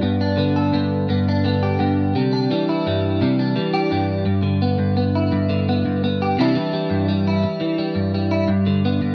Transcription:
0.00 0.72 G2 medium
0.00 0.37 B3 medium
0.00 0.21 D4 medium
0.00 0.56 G4 medium
0.21 1.28 D4 medium
0.37 1.43 D3 medium
0.37 0.72 B3 medium
0.56 1.62 A4 medium
0.73 1.08 G2 medium
0.73 1.09 B3 soft
1.09 1.78 G2 medium
1.09 1.44 B3 medium
1.29 2.18 D4 medium
1.44 2.50 D3 medium
1.44 1.78 B3 medium
1.63 2.69 G4 medium
1.79 2.13 G2 medium
1.79 2.13 B3 soft
2.15 2.51 C3 medium
2.15 2.50 G3 medium
2.33 3.38 D4 medium
2.51 3.55 E3 medium
2.51 2.86 G3 medium
2.69 3.73 E4 medium
2.86 3.21 G2 medium
2.86 3.21 G3 medium
3.21 3.57 C3 medium
3.21 3.55 G3 medium
3.39 4.25 D4 medium
3.56 4.25 E3 medium
3.56 3.90 G3 medium
3.74 4.25 G4 medium
3.91 4.25 G2 medium
3.91 4.61 G3 medium
4.26 4.77 G2 medium
4.43 5.48 D3 medium
4.62 4.96 B3 medium
4.78 5.31 G2 medium
4.97 5.68 B3 medium
5.15 6.21 E4 medium
5.32 5.84 G2 medium
5.49 6.38 D3 medium
5.69 6.03 B3 medium
5.85 6.36 G2 medium
6.04 6.37 B3 medium
6.22 6.41 G4 medium
6.39 6.56 C3 medium
6.39 6.54 E3 medium
6.39 6.73 G3 medium
6.39 9.14 D4 medium
6.39 7.26 E4 medium
6.55 7.59 E3 medium
6.73 7.08 G3 medium
6.90 7.43 G2 medium
7.08 7.78 G3 medium
7.27 8.30 E4 medium
7.44 muted clean electric guitar stroke medium
7.61 8.47 E3 medium
7.78 8.14 G3 medium
7.95 8.46 G2 medium
8.14 8.85 G3 medium
8.31 8.49 E4 medium
8.48 9.01 G2 medium
8.67 9.14 D3 medium
8.85 9.14 B3 medium
9.02 9.14 G2 medium

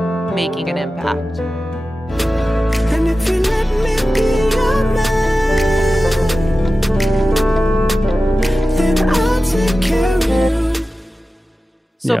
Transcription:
0.00 0.96 F2 medium
0.00 0.27 F3 soft
0.00 0.33 A3 medium
0.28 0.63 C3 soft
0.28 0.52 G3 medium
0.51 0.60 A3 medium
0.59 0.68 G3 medium
0.65 0.99 F3 soft
0.65 0.78 F3 medium
0.76 0.83 G3 medium
1.01 2.42 E2 medium
1.01 1.19 D3 medium
1.37 1.71 D3 soft
1.37 1.80 B3 medium
1.73 2.08 B2 soft
2.09 2.45 D3 soft
2.09 3.19 A3 medium
2.47 3.22 A2 medium
2.84 3.21 E3 soft
3.23 3.59 A2 soft
3.61 3.97 E3 soft
3.99 4.74 A2 medium
3.99 4.39 C3 medium
4.37 4.74 E3 soft
4.37 5.12 A3 medium
4.75 5.11 A2 soft
5.13 5.48 E3 soft
5.48 6.90 E2 medium
5.48 5.99 G3 medium
5.86 6.20 B2 soft
6.04 6.09 F3 medium
6.15 6.24 F3 medium
6.22 6.57 E3 soft
6.22 6.76 E3 medium
6.59 6.93 G3 medium
6.89 6.98 A3 medium
6.94 8.01 A2 medium
6.94 7.31 G3 medium
7.31 7.65 E3 soft
7.31 7.99 A3 loud
7.65 8.01 G3 soft
8.02 8.38 A2 soft
8.02 8.11 G3 medium
8.09 8.18 F3 medium
8.17 8.39 G3 medium
8.38 9.14 B2 medium
8.38 9.48 D#3 medium
8.76 9.12 F#3 soft
9.15 9.51 B2 soft
9.53 9.89 F#3 soft
9.89 10.49 C3 medium
9.89 10.08 A#3 medium
10.27 10.49 G3 soft
10.27 10.49 C4 medium

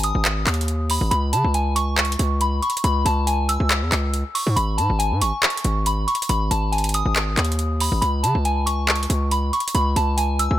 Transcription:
0.00 0.13 G#1 loud
0.00 closed hi-hat medium
0.04 0.86 D#6 medium
0.15 0.45 G#1 loud
0.25 clap loud
0.25 closed hi-hat medium
0.47 0.99 D#2 loud
0.47 clap medium
0.47 closed hi-hat medium
0.54 closed hi-hat medium
0.61 closed hi-hat medium
0.68 closed hi-hat medium
0.90 1.10 B5 medium
0.90 open hi-hat medium
1.01 1.11 G#1 loud
1.11 1.35 C#2 loud
1.11 1.31 B5 loud
1.11 closed hi-hat medium
1.33 1.44 C#3 loud
1.33 1.52 A5 medium
1.33 closed hi-hat medium
1.44 2.16 C#2 loud
1.54 1.74 G#5 medium
1.54 closed hi-hat medium
1.76 2.37 C#6 medium
1.76 closed hi-hat medium
1.98 clap loud
1.98 closed hi-hat soft
2.05 closed hi-hat medium
2.12 closed hi-hat medium
2.19 2.61 C#2 loud
2.19 closed hi-hat medium
2.41 2.61 B5 medium
2.41 closed hi-hat medium
2.62 2.82 C#6 medium
2.62 closed hi-hat soft
2.70 closed hi-hat medium
2.77 closed hi-hat medium
2.84 3.05 C#2 loud
2.84 3.04 B5 loud
2.84 closed hi-hat medium
3.05 3.58 C#2 loud
3.05 3.25 A5 medium
3.05 closed hi-hat medium
3.27 3.47 G#5 medium
3.27 closed hi-hat medium
3.49 4.31 E6 medium
3.49 closed hi-hat medium
3.60 3.83 C#2 loud
3.70 clap loud
3.70 closed hi-hat medium
3.82 3.91 E2 loud
3.92 4.24 C#2 loud
3.92 clap medium
3.92 closed hi-hat medium
4.14 closed hi-hat medium
4.35 4.54 C#6 medium
4.35 open hi-hat medium
4.47 4.56 G#2 loud
4.56 4.80 G#1 loud
4.56 4.76 B5 loud
4.56 closed hi-hat medium
4.78 4.89 G#2 loud
4.78 4.97 A5 medium
4.78 closed hi-hat medium
4.90 5.13 G#1 loud
4.99 5.19 G#5 medium
4.99 closed hi-hat medium
5.11 5.23 G#2 loud
5.21 5.32 G#1 loud
5.21 5.82 C#6 medium
5.21 closed hi-hat medium
5.43 clap loud
5.43 closed hi-hat soft
5.50 closed hi-hat medium
5.57 closed hi-hat medium
5.64 6.06 G#1 loud
5.64 closed hi-hat medium
5.86 6.06 B5 medium
5.86 closed hi-hat medium
6.08 6.27 C#6 medium
6.08 closed hi-hat soft
6.15 closed hi-hat medium
6.22 closed hi-hat medium
6.29 6.50 G#1 loud
6.29 6.49 B5 medium
6.29 closed hi-hat medium
6.51 7.03 G#1 loud
6.51 6.70 A5 medium
6.51 closed hi-hat medium
6.72 6.92 G#5 medium
6.72 closed hi-hat soft
6.78 closed hi-hat medium
6.84 closed hi-hat medium
6.89 closed hi-hat medium
6.94 7.77 D#6 medium
6.94 closed hi-hat loud
7.06 7.36 G#1 loud
7.16 clap loud
7.16 closed hi-hat medium
7.37 7.90 D#2 loud
7.37 clap medium
7.37 closed hi-hat medium
7.45 closed hi-hat medium
7.52 closed hi-hat medium
7.59 closed hi-hat medium
7.80 8.00 B5 medium
7.80 open hi-hat medium
7.92 8.02 G#1 loud
8.02 8.25 C#2 loud
8.02 8.21 B5 loud
8.02 closed hi-hat medium
8.23 8.34 C#3 loud
8.23 8.43 A5 medium
8.23 closed hi-hat medium
8.35 9.07 C#2 loud
8.45 8.65 G#5 medium
8.45 closed hi-hat medium
8.66 9.27 C#6 medium
8.66 closed hi-hat loud
8.88 clap loud
8.88 closed hi-hat soft
8.96 closed hi-hat medium
9.03 closed hi-hat medium
9.10 9.51 C#2 loud
9.10 closed hi-hat medium
9.31 9.51 B5 medium
9.31 closed hi-hat medium
9.53 9.73 C#6 medium
9.53 closed hi-hat soft
9.60 closed hi-hat medium
9.68 closed hi-hat medium
9.75 9.95 C#2 loud
9.75 9.94 B5 loud
9.75 closed hi-hat medium
9.96 10.49 C#2 loud
9.96 10.16 A5 medium
9.96 closed hi-hat medium
10.17 10.37 G#5 medium
10.17 closed hi-hat medium
10.39 10.58 E6 medium
10.39 closed hi-hat medium
10.51 10.58 C#2 loud

